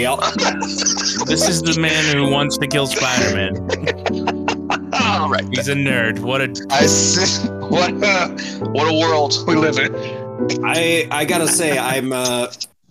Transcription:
Already playing: E2 G4 B4 D5
0.35 G3 D4 E4
1.28 E2 E4 A4 C5
1.75 B4
2.22 A3 C4 E4 C5
2.71 E5
3.17 F#2 F#4 A4 D5
4.09 F#3 A3 D4
4.99 G2
5.89 G3 B3 D4
6.78 G2 E4 G4 B4
7.70 G3 C4 E4
8.61 A2 E4 A4
9.06 G4
9.50 B2 A3 E4 A4
9.94 C5
10.39 B2 D#4 F#4 B4
11.29 F#3 B3 D#4

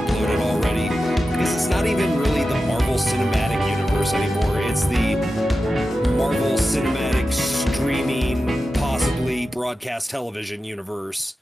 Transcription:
Already playing: C#3 E3 G#3 B3 C#4 E4 G#4 B4 G#5
0.09 C#2, muted clean electric guitar stroke, kick, snare, clap, muted conga
0.21 G#3 B3 C#4 E4 G#4 B4 C#5, closed hi-hat, low conga
0.26 B3
0.35 D#2, muted clean electric guitar stroke, open hi-hat, muted conga
0.49 muted clean electric guitar stroke, closed hi-hat, high conga
0.61 E2 B2 G#3 B3 D#4 E4 F#4 G#4 B4 D#5 F#5, kick, closed hi-hat, muted conga, low conga
0.77 muted clean electric guitar stroke, closed hi-hat
0.89 E3 D#4 G#4 B4 D#5, open hi-hat, high conga
1.03 G#3 B3 D#4 E4 G#4 B4 D#5, snare, closed hi-hat
1.17 E2, muted clean electric guitar stroke, kick, snare, clap, muted conga
1.30 E2 D#4 G#4 B4 D#5, closed hi-hat
1.42 E3 G#3 B3 D#4 E4 G#4 B4, open hi-hat, high conga, low conga
1.46 D#5
1.58 muted clean electric guitar stroke, closed hi-hat
1.70 E2 G#3 B3 E4 A#4 E5, kick, closed hi-hat
1.78 B4
1.85 muted clean electric guitar stroke, closed hi-hat
1.97 E3 D#4 G#4 B4 D#5, open hi-hat, muted conga, high conga
2.13 muted clean electric guitar stroke, closed hi-hat
2.24 F#1, muted clean electric guitar stroke, kick, snare, clap, muted conga
2.37 G#3 B3 D#4 E4 G#4 B4 D#5, closed hi-hat, low conga
2.52 E1 D#4 G#4 B4 D#5, open hi-hat
2.65 muted clean electric guitar stroke, closed hi-hat, high conga
2.78 G1 D3 G3 D4 G4 B4 D5 G5, kick, closed hi-hat, muted conga, low conga
2.94 muted clean electric guitar stroke, closed hi-hat
3.05 G2 D4 G4 B4 D5, open hi-hat, muted conga, high conga
3.19 D4 G4 B4 D5, closed hi-hat
3.33 G1, muted clean electric guitar stroke, kick, snare, clap
3.47 G1 D4 G4 B4 D5, closed hi-hat
3.59 G2 D4 G4 B4 D5, open hi-hat, muted conga, high conga, low conga
3.74 muted clean electric guitar stroke, closed hi-hat
3.87 G1 D4 G4 A#4, kick, closed hi-hat, muted conga
3.95 B4
4.01 muted clean electric guitar stroke, closed hi-hat
4.13 G2 D4 G4 B4 D5, open hi-hat, muted conga, high conga
4.29 muted clean electric guitar stroke, closed hi-hat
4.42 F#1, muted clean electric guitar stroke, kick, snare, clap, muted conga
4.54 D4 G4 B4 D5, low conga
4.67 G1, muted clean electric guitar stroke, mid tom
4.82 muted clean electric guitar stroke, floor tom, high conga
4.94 A1 C#3 F#3 A3 C#4 E4 F#4 A4 C#5, kick, closed hi-hat, muted conga, low conga
5.09 closed hi-hat
5.21 A2 C#4 F#4 A4 C#5, open hi-hat, muted conga, high conga
5.35 A3 C#4 E4 F#4 A4 C#5, snare, closed hi-hat
5.50 A1, muted clean electric guitar stroke, kick, snare, clap
5.62 A1 A3 C#4 F#4 A4 C#5, closed hi-hat
5.75 A2 A3 C#4 E4 F#4 A4 C#5, open hi-hat, muted conga, high conga, low conga
5.89 B3 B4, muted clean electric guitar stroke, closed hi-hat
6.04 A1, kick, closed hi-hat, muted conga
6.17 muted clean electric guitar stroke, closed hi-hat
6.29 A2 A3 C#4 E4 F#4 A4 C#5, open hi-hat, high conga
6.44 muted clean electric guitar stroke, closed hi-hat
6.58 A1, muted clean electric guitar stroke, kick, snare, clap
6.70 C#4 F#4 A4 C#5, closed hi-hat
6.84 B1 C#4 F#4 A4 C#5, open hi-hat
6.98 A3 E4 F#4 C#5, muted clean electric guitar stroke, closed hi-hat, high conga
7.11 C#2 C#3 G#3 B3 E4 G#4 C#5, kick, closed hi-hat, muted conga, low conga
7.26 muted clean electric guitar stroke, closed hi-hat
7.37 C#3 B3 E4 G#4 C#5, open hi-hat, high conga
7.52 B3 E4 G#4 C#5, closed hi-hat
7.65 C#2, muted clean electric guitar stroke, kick, snare, clap
7.78 C#2 B3 E4 G#4 C#5, closed hi-hat
7.92 C#3 B3 E4 G#4 C#5 D#5, open hi-hat, muted conga, high conga, low conga
8.06 muted clean electric guitar stroke, closed hi-hat
8.21 C#2, kick, closed hi-hat
8.34 muted clean electric guitar stroke, closed hi-hat
8.47 C#3 B3 E4 G#4 C#5, open hi-hat, muted conga, high conga
8.62 muted clean electric guitar stroke, closed hi-hat
8.74 C#2, muted clean electric guitar stroke, kick, snare, clap
8.87 B3 E4 G#4 C#5, closed hi-hat
9.00 E1 D#3 G#3 B3 D#4 E4 G#4 B4 D#5, kick, clap, crash, high conga

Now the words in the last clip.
bloated already because it's not even really the Marvel Cinematic Universe anymore. It's the Marvel Cinematic streaming, possibly broadcast television universe.